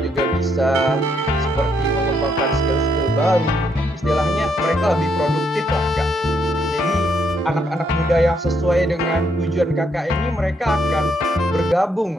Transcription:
Already playing: string section C4 D4
0.17 clean electric guitar A3 C4 F4, tonewheel organ C4 E4 F4 A4, muted fingered electric bass stroke
0.32 fingered electric bass F2
0.75 tenor saxophone A4
0.87 fingered electric bass D3, tenor saxophone G4
1.00 string section C4 D4 G4, tenor saxophone A4
1.17 tenor saxophone A4
1.27 fingered electric bass D2, clean electric guitar A3 C4 F4, tenor saxophone G4
1.45 tenor saxophone A4
1.54 fingered electric bass A#1, string section C4 D4 F4, tenor saxophone A4
1.72 tenor saxophone G4
1.82 fingered electric bass A1, string section A3 C#4 G4, tonewheel organ C#4 E4 G4 A4, tenor saxophone G4
2.12 tenor saxophone E4
2.37 clean electric guitar E3 A3 C#4 G4, tonewheel organ C#4 E4 G4 A4, muted fingered electric bass stroke
2.52 fingered electric bass C#2
3.08 fingered electric bass A2
3.19 string section A3 C#4 A4
3.47 fingered electric bass A1, clean electric guitar E3 A3 C#4 G4
3.75 fingered electric bass C#2, string section A3 C#4 E4
4.03 fingered electric bass D2, tonewheel organ C4 E4 F4 A4, harmonica D5
4.58 clean electric guitar A3 C4 F4, tonewheel organ C4 E4 F4 A4, harmonica D5, muted fingered electric bass stroke
4.73 fingered electric bass F2, harmonica C5
4.88 harmonica A4
5.28 fingered electric bass D3
5.68 fingered electric bass D2, clean electric guitar A3 C4 F4, harmonica A4
5.96 fingered electric bass D2
6.24 fingered electric bass D2, tonewheel organ C4 E4 F4 A4
6.54 harmonica A4
6.79 clean electric guitar A3 C4 F4, tonewheel organ C4 E4 F4 A4, harmonica D5, muted fingered electric bass stroke
6.94 fingered electric bass F2
7.36 tenor saxophone C4
7.49 fingered electric bass D3, tenor saxophone D4
7.63 tenor saxophone F4
7.89 fingered electric bass D2, clean electric guitar A3 C4 F4
8.17 fingered electric bass D2
8.44 fingered electric bass D2, tonewheel organ C4 E4 F4 A4, tenor saxophone C4
8.62 tenor saxophone A3
8.99 clean electric guitar A3 C4 F4, tenor saxophone A3, tonewheel organ C4 E4 F4 A4, muted fingered electric bass stroke
9.15 fingered electric bass F2
9.70 fingered electric bass D3
10.10 fingered electric bass D2, clean electric guitar A3 C4 F4
10.38 fingered electric bass D2
10.66 fingered electric bass D2, tonewheel organ C4 E4 F4 A4, harmonica D5
11.21 clean electric guitar A3 C4 F4, tonewheel organ C4 E4 F4 A4, harmonica D5, muted fingered electric bass stroke
11.36 fingered electric bass F2, harmonica C5
11.51 harmonica A4

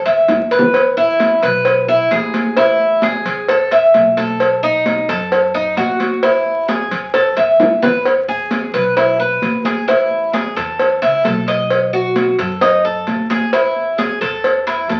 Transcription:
0.06 upright bass D#2, cuban tres E5, cowbell, high conga
0.28 upright bass E2, cowbell, high bongo, high conga
0.51 cuban tres B4, cowbell
0.59 low bongo
0.74 cowbell, high conga
0.97 cuban tres E4, high conga
1.20 cowbell, high conga
1.43 upright bass B1, cuban tres B4, cowbell, high conga
1.65 cowbell, high conga
1.88 cuban tres E4, high conga
2.11 upright bass A1, cuban tres G#4, cowbell, high conga
2.34 cowbell, high conga
2.57 cuban tres E4, cowbell, high conga
2.80 high conga
3.02 cuban tres G#4, cowbell, high conga
3.25 upright bass E2, cowbell, high conga
3.48 cuban tres A4, cowbell, high conga
3.71 cuban tres E5, cowbell, high conga
3.94 upright bass B1, cowbell, high conga
4.17 cuban tres A4, cowbell, high conga
4.40 cowbell
4.63 cuban tres D#4, high conga
4.86 cowbell, high conga
5.08 upright bass F#2, cuban tres A4, cowbell, high conga
5.31 cowbell, high conga
5.54 cuban tres D#4, high conga
5.77 upright bass A1, cuban tres F#4, cowbell, high conga
6.00 cowbell, high conga
6.23 cuban tres E4, cowbell, high conga
6.46 high conga
6.68 cuban tres G#4, cowbell, high conga
6.91 upright bass E2, cowbell, high conga
7.14 cuban tres A4, cowbell, high conga
7.37 upright bass D#2, cuban tres E5, cowbell, high conga
7.60 upright bass E2, cowbell, high bongo, high conga
7.82 cuban tres B4, cowbell, low bongo
8.05 cowbell, high conga
8.28 cuban tres G#4, high conga
8.51 cowbell, high conga
8.74 upright bass B1, cuban tres B4, cowbell, high conga
8.97 cuban tres E4, cowbell, high conga
9.20 cuban tres B4, high conga
9.42 upright bass A1, cowbell, high conga
9.65 cuban tres G#4, cowbell, high conga
9.88 cuban tres E4, cowbell, high conga
10.11 high conga
10.33 cuban tres G#4, cowbell, high conga
10.56 upright bass E2, cuban tres A4, cowbell, high conga
10.79 cowbell, high conga
11.02 upright bass C#2, cuban tres E4, cowbell, high conga
11.25 upright bass B1, cuban tres A4, cowbell, high conga
11.48 cuban tres D#5, cowbell
11.70 cowbell, high conga
11.93 cuban tres F#4, high conga
12.16 cowbell, high conga
12.39 upright bass F#2, cuban tres A4, cowbell, high conga
12.61 cuban tres D#4, cowbell, high conga
12.84 cuban tres A4, high conga
13.07 upright bass A1, cowbell, high conga
13.30 cuban tres G#4, cowbell, high conga
13.53 cuban tres E4, cowbell, high conga
13.76 high conga
13.98 cuban tres G#4, cowbell, high conga
14.21 upright bass E2, cuban tres A4, cowbell, high conga
14.44 cowbell, high conga
14.67 cuban tres E4, cowbell, high conga
14.89 upright bass E2, cuban tres A4, cowbell, high conga

